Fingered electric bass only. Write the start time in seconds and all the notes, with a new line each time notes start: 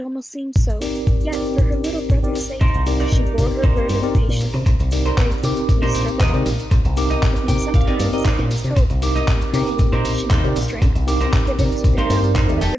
2.61 C2
2.74 C2
3.38 C3
3.64 C2
3.90 G2
4.29 A#2
4.54 C3
4.66 C2
4.80 C2
5.43 C3
5.69 muted fingered electric bass stroke
5.82 A#2
5.95 A#1
6.08 muted fingered electric bass stroke
6.20 D#2
6.34 C3
6.46 A#1
6.71 C2
6.85 C2
7.48 C3
7.74 C2
7.99 G2
8.39 A#2
8.64 C3
8.76 C2
8.90 C2
9.53 C3
9.79 muted fingered electric bass stroke
9.92 A#2
10.05 A#1
10.31 D#2
10.44 C3
10.56 A#1
10.82 C2
10.95 C2
11.59 C3
11.84 C2
12.10 G2
12.49 D#2
12.61 F1